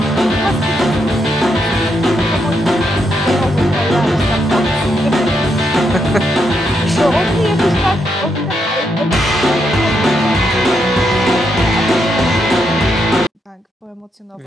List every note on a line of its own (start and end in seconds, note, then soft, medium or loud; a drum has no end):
0.02 0.15 D2 medium
0.02 0.15 D3 medium
0.02 0.15 A3 medium
0.16 0.31 D2 medium
0.16 0.29 D3 medium
0.16 0.29 A3 medium
0.16 snare loud
0.16 open hi-hat medium
0.30 0.46 D2 medium
0.30 0.45 D3 medium
0.30 0.45 A3 medium
0.30 0.47 D4 medium
0.30 kick medium
0.46 0.74 D2 medium
0.46 0.61 D3 medium
0.46 0.61 A3 medium
0.46 kick medium
0.46 open hi-hat medium
0.62 0.77 D3 medium
0.62 0.77 A3 medium
0.62 0.78 D4 medium
0.78 0.92 D2 medium
0.78 0.92 D3 medium
0.78 0.92 A3 medium
0.78 snare loud
0.78 open hi-hat medium
0.93 1.07 D2 medium
0.93 1.07 D3 medium
0.93 1.08 A3 medium
0.93 kick medium
1.08 1.23 D2 medium
1.08 1.23 D3 medium
1.08 1.24 A3 medium
1.08 kick medium
1.08 open hi-hat medium
1.25 1.39 D2 medium
1.25 1.38 D3 medium
1.25 1.39 A3 medium
1.25 1.41 D4 loud
1.40 1.55 D2 medium
1.40 1.55 D3 medium
1.40 1.55 A3 medium
1.40 snare loud
1.40 open hi-hat medium
1.55 1.70 A1 medium
1.55 1.69 A2 medium
1.55 1.70 E3 loud
1.55 1.70 A3 loud
1.55 kick medium
1.71 1.98 A1 medium
1.71 1.86 A2 medium
1.71 1.86 E3 medium
1.71 1.87 A3 medium
1.71 kick medium
1.71 open hi-hat medium
1.88 2.02 A2 medium
1.88 2.02 E3 medium
2.03 2.16 A1 medium
2.03 2.17 A2 medium
2.03 2.18 E3 medium
2.03 snare loud
2.03 open hi-hat medium
2.19 2.32 A1 medium
2.19 2.34 A2 medium
2.19 2.34 E3 medium
2.19 2.34 A3 medium
2.19 kick medium
2.34 2.47 A1 medium
2.34 2.49 A2 medium
2.34 2.50 E3 medium
2.34 kick medium
2.34 open hi-hat soft
2.50 2.63 A1 medium
2.50 2.65 A2 medium
2.50 2.65 E3 medium
2.65 2.79 A1 medium
2.65 2.80 A2 medium
2.65 2.81 E3 medium
2.65 snare loud
2.65 open hi-hat medium
2.81 2.94 G1 medium
2.81 2.96 G2 medium
2.81 2.96 D3 loud
2.81 2.96 G3 loud
2.81 kick medium
2.96 3.22 G1 medium
2.96 3.10 G2 medium
2.96 3.11 D3 medium
2.96 kick loud
2.96 open hi-hat medium
3.11 3.26 G2 medium
3.11 3.27 D3 medium
3.11 3.27 G3 medium
3.27 3.40 G1 medium
3.27 3.41 G2 medium
3.27 3.42 D3 medium
3.27 snare loud
3.27 open hi-hat medium
3.42 3.55 G1 medium
3.42 3.56 G2 medium
3.42 3.57 D3 medium
3.42 kick medium
3.57 3.71 G1 medium
3.57 3.72 G2 medium
3.57 3.72 D3 medium
3.57 kick medium
3.57 snare medium
3.73 3.87 G1 medium
3.73 3.86 G2 medium
3.73 3.86 D3 medium
3.73 3.88 G3 medium
3.87 4.02 G1 medium
3.87 4.02 G2 medium
3.87 4.02 D3 medium
3.87 snare medium
4.03 4.18 E2 medium
4.03 4.18 G2 medium
4.03 4.18 D3 medium
4.03 snare medium
4.20 4.45 D2 medium
4.20 4.33 D3 medium
4.20 4.34 A3 medium
4.20 4.35 D4 medium
4.20 kick loud
4.20 open hi-hat medium
4.35 4.48 D3 medium
4.35 4.49 A3 medium
4.50 4.64 D2 medium
4.50 4.63 D3 medium
4.50 4.64 A3 medium
4.50 snare loud
4.50 open hi-hat medium
4.64 4.79 D2 medium
4.64 4.80 D3 medium
4.64 4.80 A3 medium
4.64 4.81 D4 loud
4.64 kick medium
4.81 4.94 D2 medium
4.81 4.95 D3 medium
4.81 4.96 A3 medium
4.81 kick medium
4.81 open hi-hat soft
4.97 5.10 D2 medium
4.97 5.11 D3 medium
4.97 5.11 A3 medium
5.12 5.25 D2 medium
5.12 5.25 D3 medium
5.12 5.26 A3 medium
5.12 snare loud
5.12 open hi-hat medium
5.26 5.40 D2 medium
5.26 5.42 D3 medium
5.26 5.42 A3 medium
5.26 5.42 D4 loud
5.26 kick medium
5.43 5.69 D2 medium
5.43 5.57 D3 medium
5.43 5.58 A3 medium
5.43 kick medium
5.43 open hi-hat medium
5.58 5.73 D3 medium
5.58 5.73 A3 medium
5.58 5.74 D4 medium
5.74 5.87 D2 medium
5.74 5.88 D3 medium
5.74 5.88 A3 medium
5.74 snare loud
5.74 open hi-hat medium
5.89 6.02 D2 medium
5.89 6.04 D3 medium
5.89 6.04 A3 medium
5.89 kick medium
6.05 6.18 D2 loud
6.05 6.19 D3 medium
6.05 6.19 A3 medium
6.05 kick loud
6.05 open hi-hat medium
6.20 6.33 D2 medium
6.20 6.34 D3 medium
6.20 6.34 A3 medium
6.20 6.35 D4 loud
6.35 6.48 D2 medium
6.35 6.49 D3 medium
6.35 6.50 A3 medium
6.35 snare loud
6.35 open hi-hat medium
6.50 6.64 A1 medium
6.50 6.64 A2 medium
6.50 6.65 E3 loud
6.50 6.65 A3 loud
6.50 kick medium
6.65 6.92 A1 medium
6.65 6.79 A2 medium
6.65 6.80 E3 loud
6.65 6.81 A3 loud
6.65 kick medium
6.65 open hi-hat medium
6.81 6.95 A2 medium
6.81 6.95 E3 medium
6.96 7.10 A1 medium
6.96 7.10 A2 medium
6.96 7.10 E3 medium
6.96 snare loud
6.96 open hi-hat medium
7.11 7.25 A1 medium
7.11 7.27 A2 medium
7.11 7.27 E3 medium
7.11 7.27 A3 loud
7.11 kick medium
7.28 7.41 A1 medium
7.28 7.42 A2 medium
7.28 7.43 E3 medium
7.28 kick medium
7.28 open hi-hat medium
7.43 7.56 A1 medium
7.43 7.58 A2 medium
7.43 7.58 E3 medium
7.59 7.71 F#1 loud
7.59 7.73 A2 medium
7.59 7.73 E3 medium
7.59 snare loud
7.59 open hi-hat medium
7.74 7.87 G1 medium
7.74 7.89 G2 medium
7.74 7.89 D3 loud
7.74 7.90 G3 loud
7.74 kick medium
7.91 8.04 G2 medium
7.91 8.04 D3 medium
8.05 8.20 G2 medium
8.05 8.20 D3 medium
8.05 8.20 G3 loud
8.21 8.34 G2 medium
8.21 8.35 D3 medium
8.35 8.50 G2 medium
8.35 8.50 D3 medium
8.50 8.65 A2 medium
8.50 8.65 E3 loud
8.50 8.66 A3 loud
8.66 8.80 A2 medium
8.66 8.80 E3 medium
8.66 8.81 A3 loud
8.81 8.95 A2 medium
8.81 8.96 E3 medium
8.97 9.10 A2 medium
8.97 9.11 E3 medium
9.11 9.22 D2 medium
9.11 10.34 D3 medium
9.11 9.88 D3 medium
9.11 10.34 A3 loud
9.11 9.89 A3 loud
9.11 10.35 D4 loud
9.11 kick loud
9.11 crash loud
9.11 crash medium
9.15 9.87 D4 loud
9.28 9.38 D2 medium
9.28 crash medium
9.43 9.53 D2 medium
9.43 snare loud
9.43 crash medium
9.58 9.68 D2 medium
9.58 crash medium
9.73 9.84 A2 loud
9.73 kick loud
9.73 crash medium
9.88 9.99 D2 medium
9.88 10.02 D3 medium
9.88 10.04 A3 medium
9.88 10.03 D4 medium
9.88 kick medium
9.88 crash medium
10.03 10.14 D2 medium
10.03 10.33 D3 medium
10.03 10.35 A3 medium
10.03 10.36 D4 medium
10.03 snare loud
10.03 crash medium
10.20 10.30 A2 medium
10.20 crash medium
10.34 10.44 B1 loud
10.34 11.10 B2 medium
10.34 11.56 B2 medium
10.34 11.57 F#3 loud
10.34 11.12 F#3 medium
10.34 11.58 B3 loud
10.34 11.10 B3 loud
10.34 kick loud
10.34 crash medium
10.50 10.61 B1 medium
10.50 crash medium
10.65 10.75 B1 medium
10.65 snare loud
10.65 crash loud
10.81 10.91 B1 medium
10.81 crash medium
10.96 11.06 B1 loud
10.96 kick loud
10.96 crash medium
11.11 11.22 B1 medium
11.11 11.26 B2 medium
11.11 11.27 F#3 medium
11.11 11.26 B3 medium
11.11 kick medium
11.11 crash medium
11.26 11.37 B1 medium
11.26 11.57 B2 medium
11.26 11.58 F#3 medium
11.26 11.59 B3 medium
11.26 snare loud
11.26 crash loud
11.42 11.52 G#1 loud
11.42 crash medium
11.57 11.68 A1 loud
11.57 12.78 A2 medium
11.57 12.34 A2 medium
11.57 12.80 E3 loud
11.57 12.35 E3 loud
11.57 12.82 A3 loud
11.57 kick loud
11.57 crash medium
11.62 12.34 A3 loud
11.73 11.83 A1 medium
11.73 crash medium
11.88 11.99 A1 loud
11.88 snare loud
11.88 crash medium
12.03 12.14 A1 medium
12.03 crash medium
12.18 12.29 E2 loud
12.18 kick loud
12.18 crash medium
12.34 12.44 A1 medium
12.34 12.47 A2 medium
12.34 12.50 E3 medium
12.34 12.52 A3 medium
12.34 kick medium
12.34 crash medium
12.49 12.60 A1 loud
12.49 12.78 A2 medium
12.49 12.80 E3 medium
12.49 12.83 A3 medium
12.49 snare loud
12.49 crash medium
12.65 12.76 E2 medium
12.65 crash medium
12.79 12.91 A1 medium
12.79 13.27 A2 medium
12.79 13.27 E3 medium
12.79 13.27 E3 loud
12.79 13.27 A3 loud
12.79 kick loud
12.79 crash medium
12.97 13.07 A1 medium
12.97 crash medium
13.12 13.23 A1 medium
13.12 snare loud
13.12 crash medium